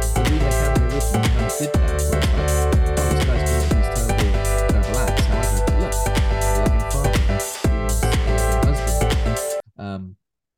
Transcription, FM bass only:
0, 0, Header, 1, 2, 480
1, 0, Start_track
1, 0, Key_signature, 1, "major"
1, 0, Tempo, 491803
1, 1700, Time_signature, 4, 2, 24, 8
1, 9372, End_track
2, 0, Start_track
2, 0, Title_t, "FM bass"
2, 0, Program_c, 0, 39
2, 0, Note_on_c, 0, 33, 93
2, 127, Note_off_c, 0, 33, 0
2, 154, Note_on_c, 0, 33, 97
2, 367, Note_off_c, 0, 33, 0
2, 394, Note_on_c, 0, 33, 99
2, 719, Note_off_c, 0, 33, 0
2, 740, Note_on_c, 0, 33, 93
2, 1087, Note_off_c, 0, 33, 0
2, 1114, Note_on_c, 0, 45, 95
2, 1327, Note_off_c, 0, 45, 0
2, 1354, Note_on_c, 0, 45, 94
2, 1426, Note_off_c, 0, 45, 0
2, 1700, Note_on_c, 0, 38, 92
2, 2047, Note_off_c, 0, 38, 0
2, 2074, Note_on_c, 0, 38, 97
2, 2287, Note_off_c, 0, 38, 0
2, 2314, Note_on_c, 0, 38, 99
2, 2639, Note_off_c, 0, 38, 0
2, 2661, Note_on_c, 0, 38, 93
2, 2879, Note_off_c, 0, 38, 0
2, 2901, Note_on_c, 0, 38, 94
2, 3008, Note_off_c, 0, 38, 0
2, 3035, Note_on_c, 0, 38, 95
2, 3248, Note_off_c, 0, 38, 0
2, 3275, Note_on_c, 0, 38, 94
2, 3600, Note_off_c, 0, 38, 0
2, 3621, Note_on_c, 0, 31, 92
2, 3968, Note_off_c, 0, 31, 0
2, 3994, Note_on_c, 0, 31, 100
2, 4207, Note_off_c, 0, 31, 0
2, 4234, Note_on_c, 0, 31, 98
2, 4559, Note_off_c, 0, 31, 0
2, 4581, Note_on_c, 0, 31, 93
2, 4928, Note_off_c, 0, 31, 0
2, 4954, Note_on_c, 0, 31, 95
2, 5167, Note_off_c, 0, 31, 0
2, 5194, Note_on_c, 0, 31, 93
2, 5519, Note_off_c, 0, 31, 0
2, 5540, Note_on_c, 0, 31, 92
2, 5887, Note_off_c, 0, 31, 0
2, 5914, Note_on_c, 0, 31, 98
2, 6127, Note_off_c, 0, 31, 0
2, 6154, Note_on_c, 0, 31, 96
2, 6479, Note_off_c, 0, 31, 0
2, 6501, Note_on_c, 0, 31, 96
2, 6848, Note_off_c, 0, 31, 0
2, 6873, Note_on_c, 0, 31, 96
2, 7087, Note_off_c, 0, 31, 0
2, 7113, Note_on_c, 0, 43, 92
2, 7186, Note_off_c, 0, 43, 0
2, 7461, Note_on_c, 0, 33, 94
2, 7808, Note_off_c, 0, 33, 0
2, 7834, Note_on_c, 0, 33, 99
2, 8047, Note_off_c, 0, 33, 0
2, 8074, Note_on_c, 0, 33, 97
2, 8399, Note_off_c, 0, 33, 0
2, 8421, Note_on_c, 0, 33, 96
2, 8767, Note_off_c, 0, 33, 0
2, 8795, Note_on_c, 0, 33, 95
2, 9008, Note_off_c, 0, 33, 0
2, 9034, Note_on_c, 0, 45, 92
2, 9106, Note_off_c, 0, 45, 0
2, 9372, End_track
0, 0, End_of_file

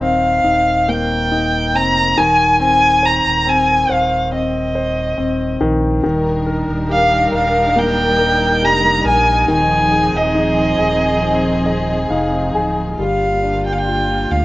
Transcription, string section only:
0, 0, Header, 1, 2, 480
1, 0, Start_track
1, 0, Key_signature, -3, "major"
1, 0, Tempo, 862069
1, 1452, Time_signature, 4, 2, 24, 8
1, 5763, Tempo, 879765
1, 7998, End_track
2, 0, Start_track
2, 0, Title_t, "String section"
2, 0, Program_c, 0, 48
2, 3355, Note_on_c, 0, 63, 72
2, 3357, Note_on_c, 0, 55, 75
2, 3357, Note_on_c, 0, 62, 67
2, 3357, Note_on_c, 0, 70, 83
2, 5258, Note_off_c, 0, 55, 0
2, 5258, Note_off_c, 0, 62, 0
2, 5258, Note_off_c, 0, 70, 0
2, 5274, Note_on_c, 0, 60, 69
2, 5276, Note_on_c, 0, 53, 68
2, 5276, Note_on_c, 0, 68, 83
2, 7173, Note_off_c, 0, 63, 0
2, 7176, Note_off_c, 0, 60, 0
2, 7178, Note_off_c, 0, 53, 0
2, 7178, Note_off_c, 0, 68, 0
2, 7197, Note_on_c, 0, 65, 66
2, 7199, Note_on_c, 0, 50, 61
2, 7199, Note_on_c, 0, 55, 58
2, 7199, Note_on_c, 0, 58, 56
2, 7998, Note_off_c, 0, 50, 0
2, 7998, Note_off_c, 0, 55, 0
2, 7998, Note_off_c, 0, 58, 0
2, 7998, Note_off_c, 0, 65, 0
2, 7998, End_track
0, 0, End_of_file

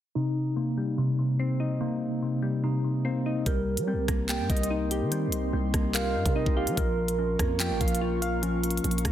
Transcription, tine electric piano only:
0, 0, Header, 1, 2, 480
1, 0, Start_track
1, 0, Tempo, 413793
1, 176, Time_signature, 4, 2, 24, 8
1, 10569, End_track
2, 0, Start_track
2, 0, Title_t, "Tine electric piano"
2, 0, Program_c, 0, 4
2, 177, Note_on_c, 0, 63, 110
2, 653, Note_on_c, 0, 58, 85
2, 1134, Note_on_c, 0, 48, 86
2, 2086, Note_off_c, 0, 58, 0
2, 2100, Note_on_c, 0, 58, 91
2, 3044, Note_off_c, 0, 63, 0
2, 3058, Note_on_c, 0, 63, 101
2, 3525, Note_off_c, 0, 58, 0
2, 3539, Note_on_c, 0, 58, 89
2, 4015, Note_off_c, 0, 48, 0
2, 4017, Note_off_c, 0, 63, 0
2, 4018, Note_off_c, 0, 58, 0
2, 4020, Note_on_c, 0, 70, 108
2, 4494, Note_on_c, 0, 60, 95
2, 4975, Note_on_c, 0, 58, 86
2, 5916, Note_off_c, 0, 60, 0
2, 5929, Note_on_c, 0, 60, 94
2, 6878, Note_off_c, 0, 70, 0
2, 6892, Note_on_c, 0, 70, 104
2, 7358, Note_off_c, 0, 60, 0
2, 7372, Note_on_c, 0, 60, 78
2, 7844, Note_off_c, 0, 70, 0
2, 7854, Note_off_c, 0, 60, 0
2, 7856, Note_off_c, 0, 58, 0
2, 7857, Note_on_c, 0, 70, 108
2, 8336, Note_on_c, 0, 61, 81
2, 8818, Note_on_c, 0, 58, 92
2, 9759, Note_off_c, 0, 61, 0
2, 9772, Note_on_c, 0, 61, 99
2, 10569, Note_off_c, 0, 58, 0
2, 10569, Note_off_c, 0, 61, 0
2, 10569, Note_off_c, 0, 70, 0
2, 10569, End_track
0, 0, End_of_file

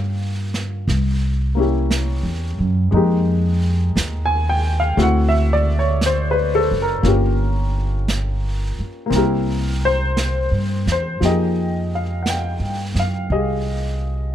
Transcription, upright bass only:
0, 0, Header, 1, 3, 480
1, 0, Start_track
1, 0, Key_signature, -4, "minor"
1, 0, Tempo, 1025641
1, 1370, Time_signature, 4, 2, 24, 8
1, 2812, Tempo, 1041667
1, 6655, End_track
2, 0, Start_track
2, 0, Title_t, "Upright bass"
2, 0, Program_c, 0, 32
2, 0, Note_on_c, 0, 43, 75
2, 388, Note_off_c, 0, 43, 0
2, 409, Note_on_c, 0, 36, 79
2, 1030, Note_off_c, 0, 36, 0
2, 1045, Note_on_c, 0, 40, 59
2, 1196, Note_off_c, 0, 40, 0
2, 1210, Note_on_c, 0, 42, 60
2, 1359, Note_off_c, 0, 42, 0
2, 1367, Note_on_c, 0, 41, 79
2, 1830, Note_off_c, 0, 41, 0
2, 1851, Note_on_c, 0, 39, 73
2, 2310, Note_off_c, 0, 39, 0
2, 2327, Note_on_c, 0, 38, 81
2, 3117, Note_off_c, 0, 38, 0
2, 3137, Note_on_c, 0, 30, 60
2, 3278, Note_off_c, 0, 30, 0
2, 3284, Note_on_c, 0, 31, 84
2, 4070, Note_off_c, 0, 31, 0
2, 4238, Note_on_c, 0, 36, 84
2, 4868, Note_off_c, 0, 36, 0
2, 4887, Note_on_c, 0, 43, 62
2, 5037, Note_off_c, 0, 43, 0
2, 5049, Note_on_c, 0, 40, 65
2, 5198, Note_off_c, 0, 40, 0
2, 5209, Note_on_c, 0, 41, 62
2, 5831, Note_off_c, 0, 41, 0
2, 5847, Note_on_c, 0, 43, 45
2, 5997, Note_off_c, 0, 43, 0
2, 6009, Note_on_c, 0, 42, 54
2, 6158, Note_off_c, 0, 42, 0
2, 6172, Note_on_c, 0, 36, 69
2, 6655, Note_off_c, 0, 36, 0
2, 6655, End_track
3, 0, Start_track
3, 0, Title_t, "Muted upright bass strokes"
3, 4092, Note_on_c, 9, 29, 37
3, 4138, Note_off_c, 9, 29, 0
3, 6655, End_track
0, 0, End_of_file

